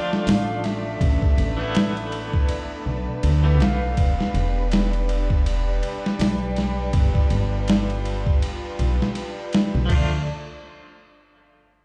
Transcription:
0.00 0.98 F3 medium
0.00 0.98 A3 medium
0.00 3.94 A3 medium
0.00 0.98 D4 medium
0.00 1.00 D4 medium
0.00 9.93 D4 medium
0.00 0.99 F4 medium
0.00 1.01 F4 medium
0.00 0.29 D5 medium
0.00 0.98 D5 medium
0.00 9.92 D5 medium
0.13 snare soft
0.27 0.98 A1 medium
0.27 0.66 F5 medium
0.27 snare loud
0.27 open hi-hat medium
0.64 2.13 E5 loud
0.64 snare soft
0.64 ride medium
1.01 1.20 A1 medium
1.01 3.95 B3 medium
1.01 9.86 B4 medium
1.01 kick loud
1.01 ride medium
1.22 kick medium
1.37 2.46 A1 medium
1.37 ride medium
1.57 2.81 E3 medium
1.57 2.82 A3 medium
1.61 2.83 B3 medium
1.61 2.84 E4 medium
1.75 snare loud
1.75 ride medium
1.97 ride soft
2.12 ride medium
2.33 kick medium
2.49 ride medium
2.86 3.05 B1 medium
3.23 3.60 D2 loud
3.23 ride medium
3.44 3.95 E3 medium
3.44 3.95 A3 medium
3.44 3.96 B3 medium
3.60 3.93 B1 medium
3.60 4.68 F5 loud
3.60 snare loud
3.60 ride medium
3.97 4.16 E1 medium
3.97 9.86 G3 medium
3.97 9.86 D4 medium
3.97 kick loud
3.97 ride medium
4.20 snare soft
4.34 5.79 E1 loud
4.34 ride medium
4.71 snare loud
4.71 ride medium
4.93 ride soft
5.09 ride medium
5.30 kick medium
5.46 ride medium
5.83 ride medium
6.06 snare soft
6.19 6.90 B1 medium
6.19 snare loud
6.19 open hi-hat medium
6.56 snare soft
6.56 ride medium
6.93 7.12 G1 medium
6.93 9.86 F4 medium
6.93 kick loud
6.93 ride medium
7.15 kick medium
7.30 8.39 G1 loud
7.30 ride medium
7.68 snare loud
7.68 ride medium
7.90 ride soft
8.05 ride medium
8.27 kick loud
8.42 ride medium
8.79 8.98 B1 medium
8.79 ride medium
9.02 snare soft
9.15 ride medium
9.53 snare loud
9.53 ride medium
9.75 9.88 B1 medium
9.85 10.16 F3 medium
9.85 10.18 A3 medium
9.90 10.24 D2 medium
9.90 10.25 A3 medium
9.90 10.24 D4 medium
9.90 10.20 D4 medium
9.90 10.24 F4 medium
9.90 10.24 D5 medium
9.90 kick loud
9.90 crash medium
9.95 10.21 F4 medium

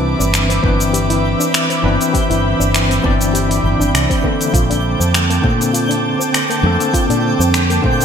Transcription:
0.00 0.14 C2 medium
0.00 0.60 E3 medium
0.00 0.60 C4 medium
0.00 8.05 C4 medium
0.00 0.61 D4 medium
0.00 0.61 B4 medium
0.00 4.50 E5 medium
0.00 8.05 G5 medium
0.00 4.50 B5 medium
0.00 4.50 D6 medium
0.00 8.05 G6 medium
0.19 0.59 G1 medium
0.19 0.27 D4 medium
0.19 shaker medium
0.34 finger snap loud
0.34 open hi-hat medium
0.34 shaker medium
0.49 0.57 C4 medium
0.49 open hi-hat soft
0.49 shaker soft
0.62 1.34 G1 medium
0.62 1.80 E3 medium
0.62 0.72 B3 medium
0.62 1.80 C4 medium
0.62 1.81 D4 medium
0.62 1.81 B4 medium
0.62 kick loud
0.80 open hi-hat soft
0.80 shaker medium
0.93 1.09 G4 medium
0.93 open hi-hat medium
0.93 shaker medium
1.10 1.22 E4 medium
1.10 open hi-hat soft
1.10 shaker soft
1.40 1.47 D4 medium
1.40 shaker medium
1.54 finger snap loud
1.54 open hi-hat medium
1.54 shaker medium
1.70 1.77 C4 medium
1.70 open hi-hat soft
1.70 shaker soft
1.82 1.96 G1 loud
1.82 3.00 E3 medium
1.82 1.92 B3 medium
1.82 3.00 C4 medium
1.82 3.01 D4 medium
1.82 3.01 B4 medium
2.01 open hi-hat soft
2.01 shaker medium
2.13 2.29 G4 medium
2.13 kick loud
2.13 open hi-hat medium
2.13 shaker medium
2.30 2.53 G1 medium
2.30 2.42 E4 medium
2.30 open hi-hat soft
2.30 shaker soft
2.60 2.99 G1 medium
2.60 2.67 D4 medium
2.60 shaker medium
2.74 finger snap loud
2.74 open hi-hat medium
2.74 shaker medium
2.89 2.97 C4 medium
2.89 open hi-hat soft
2.89 shaker soft
3.03 3.59 G1 medium
3.03 4.20 E3 medium
3.03 3.13 B3 medium
3.03 4.20 C4 medium
3.03 4.21 D4 medium
3.03 4.21 D5 medium
3.03 kick loud
3.21 open hi-hat soft
3.21 shaker medium
3.33 3.49 G4 medium
3.33 open hi-hat medium
3.33 shaker medium
3.50 3.62 E4 medium
3.50 open hi-hat soft
3.50 shaker soft
3.64 3.76 G1 medium
3.79 3.90 G1 medium
3.79 3.87 D4 medium
3.79 shaker medium
3.93 4.06 C2 medium
3.93 finger snap loud
3.93 open hi-hat medium
3.93 shaker medium
4.09 4.17 C4 medium
4.09 kick loud
4.09 open hi-hat soft
4.09 shaker soft
4.22 5.40 D3 medium
4.22 5.40 A#3 medium
4.22 4.32 B3 medium
4.22 5.41 C4 medium
4.22 5.41 A4 medium
4.22 kick medium
4.41 open hi-hat soft
4.41 shaker medium
4.53 4.94 A#1 loud
4.53 4.69 F4 medium
4.53 8.05 A5 medium
4.53 8.05 D6 medium
4.53 kick loud
4.53 open hi-hat medium
4.53 shaker medium
4.70 4.82 D4 medium
4.70 open hi-hat soft
4.70 shaker soft
5.00 5.39 F2 medium
5.00 5.07 C4 medium
5.00 shaker medium
5.14 finger snap loud
5.14 open hi-hat medium
5.14 shaker medium
5.30 5.37 A#3 medium
5.30 open hi-hat soft
5.30 shaker soft
5.42 6.14 A#2 medium
5.42 6.60 D3 medium
5.42 5.52 A3 medium
5.42 6.60 A#3 medium
5.42 6.61 C4 medium
5.42 6.61 A4 medium
5.42 kick loud
5.61 open hi-hat soft
5.61 shaker medium
5.73 5.89 F4 medium
5.73 open hi-hat medium
5.73 shaker medium
5.89 6.02 D4 medium
5.89 open hi-hat soft
5.89 shaker soft
6.19 6.27 C4 medium
6.19 shaker medium
6.34 finger snap loud
6.34 open hi-hat medium
6.34 shaker medium
6.50 6.57 A#3 medium
6.50 open hi-hat soft
6.50 shaker soft
6.63 6.76 F2 loud
6.63 7.80 D3 medium
6.63 6.72 A3 medium
6.63 7.81 A#3 medium
6.63 7.81 C4 medium
6.63 7.82 A4 loud
6.80 open hi-hat soft
6.80 shaker medium
6.94 7.09 F4 medium
6.94 kick loud
6.94 open hi-hat medium
6.94 shaker medium
7.10 7.32 A#2 medium
7.10 7.22 D4 medium
7.10 open hi-hat soft
7.10 shaker soft
7.39 7.78 F2 medium
7.39 7.47 C4 medium
7.39 shaker medium
7.54 finger snap loud
7.54 open hi-hat medium
7.54 shaker medium
7.70 7.77 A#3 medium
7.70 open hi-hat soft
7.70 shaker soft
7.82 8.05 A#2 medium
7.82 8.05 D3 medium
7.82 7.92 A3 medium
7.82 8.05 A#3 medium
7.82 8.05 C4 medium
7.82 8.05 C5 medium
7.82 kick loud
8.01 open hi-hat soft
8.01 shaker medium

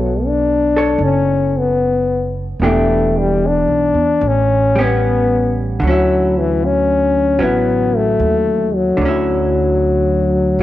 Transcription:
0.00 0.95 B1 medium
0.00 0.27 F#3 medium
0.00 2.61 B3 soft
0.00 0.75 A4 soft
0.00 0.77 C#5 soft
0.25 1.02 D4 medium
0.76 2.62 A4 soft
0.76 2.63 C#5 soft
0.98 2.56 F#1 medium
1.04 1.60 C#4 medium
1.59 2.37 B3 medium
2.60 3.63 E1 medium
2.60 4.22 E3 soft
2.60 4.22 B3 soft
2.60 4.22 G4 soft
2.64 3.21 A3 medium
2.64 4.22 D4 soft
3.19 3.48 G3 medium
3.47 4.29 D4 medium
3.68 3.92 B1 soft
3.94 4.19 E2 medium
4.21 5.77 A1 medium
4.27 4.86 C#4 medium
4.75 5.80 G3 soft
4.75 5.82 B3 soft
4.80 5.60 B3 medium
4.80 5.83 C#4 soft
5.80 7.36 D2 medium
5.80 8.96 D3 soft
5.80 7.38 F#3 soft
5.86 6.40 F#3 medium
5.86 7.39 C#4 soft
5.90 7.41 E4 medium
6.38 6.67 E3 medium
6.65 7.43 C#4 medium
7.39 8.15 A1 medium
7.39 8.99 F#3 soft
7.39 7.98 B3 medium
7.39 8.99 C#4 soft
7.39 9.00 E4 soft
7.96 8.77 A3 medium
8.20 8.95 D#2 medium
8.75 10.63 F#3 medium
8.97 10.56 D2 medium
8.97 10.63 D3 soft
9.01 10.59 F#3 soft
9.05 10.61 C#4 soft
9.05 10.61 E4 soft
10.59 10.63 A1 medium

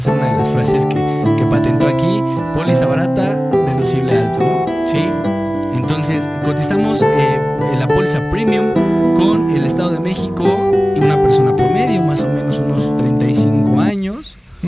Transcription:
0.05 1.79 D2 medium
0.05 0.62 D3 soft
0.05 1.77 A3 soft
0.05 1.51 D4 soft
0.05 0.36 A4 medium
0.39 0.67 F#4 medium
0.63 1.78 D3 soft
0.68 0.95 G4 medium
0.96 1.23 F#4 medium
1.23 1.79 A2 soft
1.23 1.79 E4 medium
1.54 1.81 D4 medium
1.80 2.36 C3 medium
1.80 2.94 E4 medium
2.36 3.22 E3 soft
2.36 2.66 D4 medium
2.66 2.94 B2 soft
2.66 3.52 C4 medium
2.94 3.22 C3 soft
3.23 3.51 D3 medium
3.51 4.37 E2 medium
3.51 3.81 G4 medium
3.81 4.09 F#4 medium
4.08 5.21 E3 medium
4.08 4.38 G4 medium
4.37 4.65 D2 soft
4.37 4.67 F#4 medium
4.66 4.95 E2 soft
4.66 5.23 E4 medium
4.95 5.23 F#2 soft
4.95 5.25 D4 medium
5.24 6.97 G2 medium
5.24 6.42 E4 medium
5.54 5.83 D4 soft
5.83 6.40 D3 soft
5.83 6.13 D4 medium
6.14 6.99 D4 medium
6.41 6.97 D3 soft
6.41 6.72 F#4 medium
6.73 7.01 G4 medium
6.99 8.44 D2 medium
6.99 7.57 D3 soft
6.99 7.30 D4 soft
6.99 7.60 A4 medium
7.31 8.47 D4 soft
7.58 8.74 D3 soft
7.58 7.89 B4 medium
7.89 8.75 A4 medium
8.45 8.74 D2 soft
8.45 8.76 F#4 medium
8.75 9.60 E2 medium
8.75 9.32 E3 soft
8.75 12.19 G3 soft
8.75 9.04 B3 soft
8.75 10.45 E4 medium
9.04 9.33 B3 soft
9.33 10.43 E3 medium
9.33 12.19 B3 soft
9.62 9.90 D2 medium
9.90 10.17 E2 medium
10.17 10.46 F#2 medium
10.45 12.15 G2 medium
10.45 10.72 G4 medium
10.73 11.01 F#4 medium
11.01 11.60 D3 medium
11.01 11.58 G4 medium
11.59 12.15 D3 soft
11.59 11.87 F#4 medium
11.87 12.17 E4 medium
12.18 13.91 D2 medium
12.18 13.91 D4 medium
12.50 12.76 A3 soft
12.77 13.91 D3 soft
12.77 13.36 A3 soft
13.36 13.91 A2 soft
13.36 13.91 A3 soft
13.66 13.91 F#4 soft

